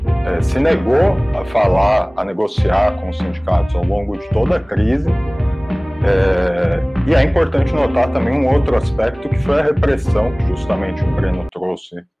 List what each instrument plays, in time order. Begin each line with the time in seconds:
Already playing: grand piano A#3 C4 F4 G4
0.04 grand piano A#3 C4 F4 G4, violin section F4
0.08 fingered electric bass D#2, violin section F5, kick, closed hi-hat
0.25 grand piano A#3 C4 F4 G4
0.40 violin section D#4 D#5, kick, closed hi-hat
0.70 snare, clap, closed hi-hat
1.01 fingered electric bass C2, grand piano A#3 C4 F4 G4, kick, open hi-hat
1.19 kick
1.34 closed hi-hat
1.63 fingered electric bass C2, violin section C4 C5, kick, closed hi-hat
2.58 fingered electric bass D#2, violin section C4 C5, kick, closed hi-hat
2.90 closed hi-hat
3.05 violin section C4 C5
3.20 snare, clap, closed hi-hat
3.51 fingered electric bass C2, violin section D#4 D#5, kick, open hi-hat
3.83 kick, closed hi-hat
4.14 violin section G3 G4, closed hi-hat
4.31 fingered electric bass C2, kick
4.46 snare, clap, closed hi-hat
4.77 fingered electric bass E2, kick, snare, closed hi-hat
4.94 closed hi-hat
5.04 grand piano A#3 C4 F4 G4, kick
5.08 fingered electric bass D#2, violin section F4 F5, closed hi-hat
5.25 grand piano A#3 C4 F4 G4
5.40 violin section D#4 D#5, kick, closed hi-hat
5.70 snare, clap, closed hi-hat
6.01 fingered electric bass C2, grand piano A#3 C4 F4 G4, kick, open hi-hat
6.19 kick
6.33 closed hi-hat
6.63 fingered electric bass C2, violin section C4 C5, kick, closed hi-hat
6.96 fingered electric bass A#1, snare, clap, closed hi-hat
7.11 kick
7.27 fingered electric bass E2, snare, closed hi-hat
7.44 closed hi-hat
7.56 fingered electric bass D#2, grand piano A#3 C4 F4 G4, violin section C4 C5, kick, closed hi-hat
7.75 grand piano A#3 C4 F4 G4
7.90 closed hi-hat
8.07 violin section C4 C5
8.20 snare, clap, closed hi-hat
8.50 fingered electric bass C2, grand piano A#3 C4 F4 G4, violin section D#4 D#5, kick, open hi-hat
8.83 kick, closed hi-hat
9.14 violin section G3 G4, closed hi-hat
9.32 fingered electric bass C2, kick
9.46 snare, clap, closed hi-hat
9.77 fingered electric bass E2, kick, snare, closed hi-hat
9.94 closed hi-hat
10.04 grand piano A#3 C4 F4 G4, violin section F4
10.08 fingered electric bass D#2, violin section F5, kick, closed hi-hat
10.25 grand piano A#3 C4 F4 G4
10.40 violin section D#4 D#5, kick, closed hi-hat
10.70 snare, clap, closed hi-hat
11.01 fingered electric bass C2, grand piano A#3 C4 F4 G4, kick, open hi-hat
11.19 kick
11.34 closed hi-hat